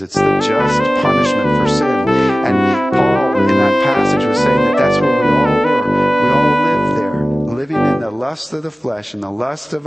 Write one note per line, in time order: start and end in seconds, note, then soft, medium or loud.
0.14 0.38 G1 loud
0.14 2.06 B3 medium
0.14 2.06 D4 medium
0.14 0.42 G4 medium
0.40 0.61 A4 medium
0.58 0.81 D2 medium
0.58 0.64 B4 medium
0.62 0.70 A4 medium
0.68 0.82 B4 medium
0.80 1.01 C5 medium
1.02 1.25 G1 medium
1.02 1.27 D5 medium
1.26 1.47 C5 medium
1.44 1.77 D2 medium
1.44 1.67 B4 medium
1.66 1.81 A4 medium
1.81 2.04 G4 medium
1.81 1.84 A4 medium
2.05 2.28 C2 medium
2.05 3.95 C4 medium
2.05 3.94 E4 medium
2.05 2.31 A4 loud
2.29 2.45 G4 medium
2.45 2.72 G2 medium
2.45 2.51 G4 medium
2.50 2.76 F#4 medium
2.74 2.91 E4 medium
2.92 3.15 C2 loud
2.92 3.17 F#4 medium
3.15 3.36 G4 medium
3.34 3.68 G2 medium
3.34 3.40 C5 medium
3.38 3.48 B4 medium
3.47 3.95 C5 loud
3.93 4.19 G1 medium
3.93 5.81 B3 medium
3.93 5.81 D4 medium
3.93 4.18 G4 medium
4.17 4.39 A4 medium
4.37 4.61 D2 medium
4.37 4.59 B4 medium
4.58 4.75 C5 medium
4.73 5.01 D5 medium
4.73 4.78 E5 medium
4.81 5.05 G1 medium
5.01 5.23 C5 medium
5.22 5.57 D2 medium
5.22 5.47 B4 medium
5.46 5.66 A4 medium
5.65 5.81 B4 medium
5.82 6.08 G1 medium
5.82 7.55 B3 medium
5.82 7.55 D4 medium
5.82 7.30 B4 loud
6.27 6.51 D2 medium
6.71 6.95 G1 medium
7.13 7.46 D2 medium
7.73 7.96 G1 medium
7.73 7.96 B3 medium
7.73 7.96 D4 medium
7.73 7.95 G4 medium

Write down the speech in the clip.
It's the just punishment for sin. And Paul in that passage was saying that that's where we all were. We all lived there, living in the lust of the flesh and the lust of